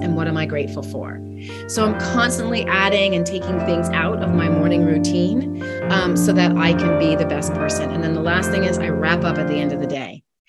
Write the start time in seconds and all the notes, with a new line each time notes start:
Already playing: G2 D3 A3 F4 D5 F5 G5
1.49 A#4
1.76 F2
1.80 G3
1.86 A3 E4
1.94 C5
2.78 D5
3.41 F2
3.47 G3 A3
3.56 E4 E5
4.20 G2 F3
4.29 A#3
4.34 D4
4.38 D5
5.61 C5
5.81 A#1
5.86 F3
5.91 A#3 D4
6.62 F2
6.67 D#3
6.72 A3
6.76 G4
6.81 D5
7.42 F2
7.46 D#3
7.51 A3
7.55 G4
7.60 D#5
8.24 F2
8.29 D#3
8.34 A3 G4
8.42 C5
9.12 A#1
9.16 D3
9.21 C4
9.27 F4
9.31 C5